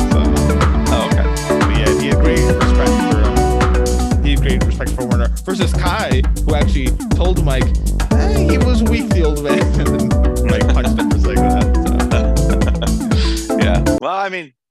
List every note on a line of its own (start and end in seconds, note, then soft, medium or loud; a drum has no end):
0.00 closed hi-hat soft
0.00 cabasa soft
0.11 0.80 D2 loud
0.11 2.09 D3 medium
0.11 1.46 A3 loud
0.11 2.10 A3 medium
0.11 0.23 D4 medium
0.11 1.46 D4 medium
0.11 2.09 E4 loud
0.11 1.46 F#4 medium
0.11 1.46 A4 medium
0.11 1.46 D5 loud
0.11 kick loud
0.11 closed hi-hat medium
0.11 cabasa soft
0.24 closed hi-hat soft
0.24 mid tom medium
0.24 djembe tone medium
0.36 0.48 A3 medium
0.36 open hi-hat loud
0.36 djembe slap medium
0.36 djembe tone medium
0.36 low conga medium
0.36 cabasa medium
0.49 0.61 A4 loud
0.49 closed hi-hat soft
0.49 high conga loud
0.49 cabasa soft
0.61 kick loud
0.61 cross-stick loud
0.61 clap loud
0.61 closed hi-hat medium
0.61 high conga loud
0.61 cabasa soft
0.74 0.85 A3 medium
0.86 0.95 D2 loud
0.86 0.93 D4 medium
0.86 open hi-hat loud
0.86 mid tom medium
0.86 djembe tone medium
0.86 cabasa medium
1.00 cabasa medium
1.11 1.23 D5 medium
1.11 kick loud
1.11 closed hi-hat medium
1.11 high conga medium
1.11 cabasa soft
1.24 1.35 A4 medium
1.37 open hi-hat medium
1.37 cabasa medium
1.49 1.83 A3 medium
1.49 1.83 D4 medium
1.49 1.83 F#4 medium
1.49 1.56 F#4 medium
1.49 1.83 A4 medium
1.49 1.83 D5 medium
1.49 djembe slap medium
1.49 cabasa medium
1.61 1.74 D4 loud
1.61 kick loud
1.61 cross-stick loud
1.61 clap loud
1.61 closed hi-hat medium
1.61 cabasa soft
1.75 closed hi-hat soft
1.75 djembe slap medium
1.75 djembe tone medium
1.75 low conga loud
1.86 1.95 A3 medium
1.86 1.95 D4 medium
1.86 1.95 F#4 medium
1.86 1.98 F#4 loud
1.86 1.95 A4 medium
1.86 1.95 D5 medium
1.86 open hi-hat loud
1.86 djembe slap loud
1.86 high conga medium
1.86 djembe bass loud
1.86 cabasa medium
1.99 2.10 A3 medium
1.99 closed hi-hat soft
1.99 cabasa soft
2.11 2.80 B1 loud
2.11 4.09 B3 medium
2.11 3.34 B3 medium
2.11 3.34 D4 medium
2.11 3.34 F#4 medium
2.11 4.09 F#4 medium
2.11 4.09 B4 loud
2.11 3.34 B4 medium
2.11 3.34 D5 loud
2.11 kick loud
2.11 closed hi-hat medium
2.11 cabasa soft
2.25 2.35 F#4 medium
2.25 closed hi-hat soft
2.25 mid tom medium
2.25 djembe tone medium
2.36 open hi-hat loud
2.36 djembe tone medium
2.36 low conga medium
2.36 cabasa medium
2.49 2.60 B4 loud
2.49 kick medium
2.49 cross-stick medium
2.49 closed hi-hat soft
2.49 high conga loud
2.49 cabasa medium
2.61 2.74 B3 loud
2.61 kick loud
2.61 cross-stick loud
2.61 clap loud
2.61 closed hi-hat medium
2.61 high conga loud
2.61 cabasa soft
2.75 closed hi-hat soft
2.86 2.95 B1 loud
2.86 2.98 A3 medium
2.86 open hi-hat loud
2.86 mid tom medium
2.86 djembe tone medium
2.86 cabasa loud
2.99 3.10 D4 loud
2.99 cabasa medium
3.11 4.05 B1 loud
3.11 kick loud
3.11 closed hi-hat medium
3.11 djembe tone medium
3.11 djembe bass loud
3.11 cabasa soft
3.24 3.35 F#4 medium
3.24 clap soft
3.24 closed hi-hat soft
3.36 3.43 B3 medium
3.36 4.08 B3 loud
3.36 4.09 D4 medium
3.36 4.08 F#4 medium
3.36 4.08 B4 medium
3.36 4.09 F#5 loud
3.36 open hi-hat loud
3.36 low conga medium
3.36 djembe bass medium
3.36 cabasa medium
3.50 cabasa medium
3.61 3.74 F#4 medium
3.61 kick loud
3.61 cross-stick loud
3.61 clap loud
3.61 closed hi-hat medium
3.61 high conga medium
3.61 cabasa soft
3.74 3.85 B4 loud
3.74 closed hi-hat soft
3.74 djembe slap medium
3.86 open hi-hat loud
3.86 high conga medium
3.86 cabasa medium
3.99 4.10 B3 medium
3.99 open hi-hat medium
3.99 cabasa medium
4.11 4.80 A1 loud
4.11 kick loud
4.11 closed hi-hat medium
4.11 cabasa soft
4.24 djembe tone medium
4.36 djembe tone medium
4.36 low conga medium
4.36 cabasa medium
4.49 closed hi-hat soft
4.49 high conga loud
4.49 cabasa soft
4.61 kick loud
4.61 cross-stick loud
4.61 closed hi-hat medium
4.61 high conga loud
4.61 cabasa soft
4.75 closed hi-hat soft
4.86 4.95 A1 loud
4.86 djembe tone medium
4.86 cabasa medium
5.00 mid tom medium
5.00 cabasa medium
5.11 kick loud
5.11 closed hi-hat medium
5.11 high conga medium
5.11 cabasa soft
5.25 closed hi-hat soft
5.37 cabasa medium
5.50 mid tom medium
5.50 cabasa medium
5.61 kick loud
5.61 cross-stick loud
5.61 closed hi-hat medium
5.61 cabasa soft
5.74 closed hi-hat soft
5.74 djembe tone medium
5.74 low conga loud
5.86 djembe slap medium
5.86 high conga medium
5.86 djembe bass medium
5.86 cabasa medium
5.99 closed hi-hat soft
5.99 high conga medium
5.99 cabasa soft
6.11 6.80 G1 medium
6.11 kick loud
6.11 closed hi-hat medium
6.11 cabasa soft
6.23 djembe slap medium
6.23 djembe tone medium
6.36 djembe tone medium
6.36 cabasa medium
6.49 kick medium
6.49 closed hi-hat soft
6.49 high conga loud
6.49 cabasa medium
6.61 kick loud
6.61 cross-stick loud
6.61 closed hi-hat medium
6.61 high conga loud
6.61 cabasa soft
6.75 closed hi-hat soft
6.86 6.95 G1 loud
6.86 djembe tone medium
6.86 cabasa loud
7.00 mid tom medium
7.00 cabasa medium
7.11 8.05 G1 loud
7.11 kick loud
7.11 closed hi-hat medium
7.11 djembe bass loud
7.11 cabasa soft
7.25 closed hi-hat soft
7.25 djembe slap medium
7.36 low conga medium
7.36 djembe bass medium
7.36 cabasa medium
7.50 cabasa medium
7.60 kick loud
7.60 cross-stick loud
7.60 closed hi-hat medium
7.60 high conga medium
7.60 cabasa soft
7.75 closed hi-hat soft
7.86 high conga medium
7.86 cabasa loud
8.00 closed hi-hat soft
8.00 djembe slap loud
8.00 cabasa medium
8.11 8.80 D2 loud
8.11 9.46 A3 medium
8.11 8.23 D4 medium
8.11 9.46 D4 medium
8.11 9.46 F#4 medium
8.11 9.46 A4 medium
8.11 9.46 D5 loud
8.11 kick loud
8.11 closed hi-hat medium
8.11 cabasa soft
8.24 djembe tone medium
8.36 8.48 A3 medium
8.36 djembe tone medium
8.36 low conga medium
8.36 cabasa loud
8.49 8.60 A4 loud
8.49 closed hi-hat soft
8.49 high conga loud
8.49 cabasa medium
8.60 kick loud
8.60 cross-stick loud
8.60 closed hi-hat medium
8.60 high conga loud
8.60 cabasa soft
8.74 8.85 A3 medium
8.74 closed hi-hat soft
8.86 8.95 D2 loud
8.86 8.93 D4 medium
8.86 djembe tone medium
8.86 cabasa loud
8.99 mid tom medium
8.99 cabasa medium
9.11 9.23 D5 medium
9.11 kick loud
9.11 closed hi-hat medium
9.11 high conga medium
9.11 cabasa soft
9.24 9.35 A4 medium
9.24 closed hi-hat soft
9.37 cabasa medium
9.49 9.83 A3 medium
9.49 9.83 D4 medium
9.49 9.56 F#4 medium
9.49 9.83 F#4 medium
9.49 9.83 A4 medium
9.49 9.83 D5 medium
9.49 mid tom medium
9.49 cabasa medium
9.61 9.74 D4 loud
9.61 kick loud
9.61 cross-stick loud
9.61 closed hi-hat medium
9.61 cabasa soft
9.74 closed hi-hat soft
9.74 djembe tone medium
9.74 low conga loud
9.85 9.95 A3 medium
9.85 9.95 D4 medium
9.85 9.98 F#4 loud
9.85 9.95 F#4 medium
9.85 9.95 A4 medium
9.85 9.95 D5 medium
9.85 djembe slap medium
9.85 high conga medium
9.85 djembe bass medium
9.85 cabasa loud
9.99 10.10 A3 medium
9.99 closed hi-hat soft
9.99 high conga medium
9.99 cabasa medium
10.11 10.79 B1 medium
10.11 11.34 B3 medium
10.11 11.34 D4 medium
10.11 11.34 F#4 medium
10.11 11.34 B4 medium
10.11 11.34 D5 loud
10.11 kick loud
10.11 closed hi-hat medium
10.11 cabasa soft
10.24 10.35 F#4 medium
10.24 djembe slap medium
10.24 djembe tone medium
10.36 djembe tone medium
10.36 cabasa loud
10.49 10.60 B4 loud
10.49 kick medium
10.49 closed hi-hat soft
10.49 high conga loud
10.49 cabasa medium
10.61 10.74 B3 loud
10.61 kick loud
10.61 cross-stick loud
10.61 closed hi-hat medium
10.61 high conga loud
10.61 cabasa soft
10.74 closed hi-hat soft
10.86 10.95 B1 loud
10.86 10.98 A3 medium
10.86 djembe tone medium
10.86 cabasa loud
10.99 11.10 D4 loud
10.99 mid tom medium
10.99 cabasa medium
11.11 12.04 B1 loud
11.11 kick loud
11.11 closed hi-hat medium
11.11 djembe bass medium
11.11 cabasa soft
11.24 11.35 F#4 medium
11.24 closed hi-hat soft
11.24 djembe slap medium
11.36 11.49 F#3 medium
11.36 12.09 B3 medium
11.36 12.09 D4 medium
11.36 12.09 F#4 medium
11.36 12.09 B4 medium
11.36 12.09 F#5 loud
11.36 djembe bass medium
11.36 low conga medium
11.36 cabasa medium
11.50 cabasa medium
11.61 11.73 B4 medium
11.61 kick loud
11.61 cross-stick loud
11.61 closed hi-hat medium
11.61 high conga medium
11.61 cabasa soft
11.74 11.81 E4 loud
11.74 closed hi-hat soft
11.86 11.98 B3 loud
11.86 high conga medium
11.86 cabasa loud
11.99 12.10 B3 medium
11.99 closed hi-hat soft
11.99 djembe slap loud
11.99 cabasa medium
12.11 12.80 A1 loud
12.11 12.23 A3 medium
12.11 13.46 C4 loud
12.11 13.46 E4 medium
12.11 13.46 A4 medium
12.11 13.46 C5 medium
12.11 13.46 E5 loud
12.11 kick loud
12.11 closed hi-hat medium
12.11 cabasa soft
12.24 djembe tone medium
12.36 12.48 E3 medium
12.36 open hi-hat medium
12.36 djembe tone medium
12.36 low conga medium
12.36 cabasa medium
12.50 12.60 A4 medium
12.50 closed hi-hat soft
12.50 high conga loud
12.50 cabasa soft
12.61 kick loud
12.61 cross-stick loud
12.61 closed hi-hat medium
12.61 high conga loud
12.61 cabasa soft
12.74 12.85 E3 medium
12.74 closed hi-hat soft
12.86 12.95 A1 loud
12.86 12.94 A3 medium
12.86 open hi-hat medium
12.86 djembe tone medium
12.86 cabasa medium
13.00 mid tom medium
13.00 cabasa medium
13.11 13.23 A4 medium
13.11 kick loud
13.11 closed hi-hat medium
13.11 high conga medium
13.11 cabasa soft
13.25 13.35 E4 medium
13.25 closed hi-hat soft
13.37 open hi-hat medium
13.37 cabasa medium
13.49 13.56 C4 medium
13.49 13.83 C4 medium
13.49 13.83 E4 medium
13.49 13.83 A4 medium
13.49 13.84 C5 medium
13.49 13.84 E5 medium
13.49 mid tom medium
13.49 cabasa medium
13.61 13.74 A3 loud
13.61 kick loud
13.61 cross-stick loud
13.61 closed hi-hat medium
13.61 cabasa soft
13.75 closed hi-hat soft
13.75 djembe tone medium
13.75 low conga loud
13.86 13.95 C4 medium
13.86 13.98 D4 loud
13.86 13.95 E4 medium
13.86 13.95 A4 medium
13.86 13.95 C5 medium
13.86 13.95 E5 medium
13.86 open hi-hat medium
13.86 djembe slap medium
13.86 high conga medium
13.86 djembe bass medium
13.86 cabasa loud